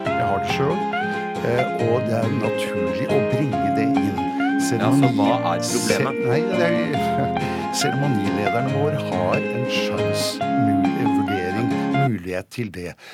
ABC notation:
X:1
M:4/4
L:1/16
Q:1/4=139
K:Fm
V:1 name="Pedal steel guitar"
f4 g2 a2 g6 f2 | e4 z2 c2 c4 e3 z | f4 g2 a2 g6 f2 | =d4 z2 B2 B4 d3 z |
f4 g2 a2 g6 f2 | e4 z2 c2 c4 e3 z | f4 g2 a2 g6 f2 |]
V:2 name="Steel-string acoustic guitar"
[F,,C,F,A,FA]4 [F,,C,F,A,FA]2 [F,A,FA] [F,A,FA]2 [F,A,FA] [F,A,FA]2 [F,,C,F,A,FA]2 [F,A,FA] [F,A,FA] | [A,,E,A,CEA]4 [A,,E,A,CEA]2 [A,CEA] [A,CEA]2 [A,CEA] [A,CEA]2 [A,,E,A,CEA]2 [A,CEA] [A,CEA] | [D,F,A,DF]4 [D,F,A,DF]2 [F,A,DF] [A,DF]2 [A,DF] [F,A,DF]2 [D,F,A,DF]2 [F,A,DF] [A,DF] | [B,,F,B,=DF]4 [B,,F,B,DF]2 [F,B,DF] [B,DF]2 [B,DF] [F,B,DF]2 [B,,F,B,DF]2 [F,B,DF] [B,DF] |
[F,,C,F,A,CF]4 [F,,C,F,A,CF]2 [F,A,CF] [F,A,CF]2 [F,A,CF] [F,A,CF]2 [F,,C,F,A,CF]2 [F,A,CF] [F,A,CF] | [A,,E,A,CEA]4 [A,,E,A,CEA]2 [A,CEA] [A,CEA]2 [A,CEA] [A,CEA]2 [A,,E,A,CEA]2 [A,CEA] [A,CEA] | [D,F,A,DF]4 [D,F,A,DF]2 [F,A,DF] [A,DF]2 [A,DF] [F,A,DF]2 [D,F,A,DF]2 [F,A,DF] [DF] |]